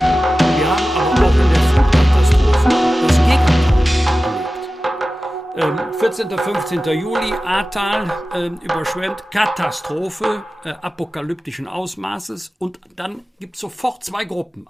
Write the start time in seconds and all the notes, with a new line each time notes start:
Already playing: C#2 A3 E4 F#4 G#4
0.01 F#5, snare, ride
0.23 darbuka tek
0.39 E4, snare, ride, darbuka tek
0.61 darbuka tek
0.78 ride
1.00 darbuka tek
1.12 B3, darbuka tek
1.16 C#2 F#4, kick, ride
1.21 G#4
1.39 darbuka tek
1.55 snare, ride
1.77 kick, darbuka tek
1.93 C#2, snare, ride, darbuka tek
2.15 darbuka tek
2.31 kick, ride
2.53 ride, darbuka tek
2.66 B3
2.70 E4, ride, darbuka tek
2.75 F#4
2.91 darbuka tek
3.09 D2, snare, ride
3.30 darbuka tek
3.46 snare, ride, darbuka tek
3.68 kick, darbuka tek
3.86 open hi-hat
4.06 ride, darbuka tek
4.23 darbuka tek
4.45 darbuka tek
4.84 darbuka tek
5.01 darbuka tek
5.23 darbuka tek
5.61 darbuka tek
5.78 darbuka tek
6.00 darbuka tek
6.38 darbuka tek
6.55 darbuka tek
6.77 darbuka tek
7.15 darbuka tek
7.31 darbuka tek
7.54 darbuka tek
7.93 darbuka tek
8.09 darbuka tek
8.31 darbuka tek
8.69 darbuka tek
8.86 darbuka tek
9.08 darbuka tek
9.46 darbuka tek
9.62 darbuka tek
9.84 darbuka tek
10.24 darbuka tek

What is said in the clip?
Wir haben aber auch in der Flutkatastrophe das Gegenteil erlebt. 14. Ähm, 15. Juli, Ahrtal äh, überschwemmt, Katastrophe äh, apokalyptischen Ausmaßes und dann gibt es sofort zwei Gruppen.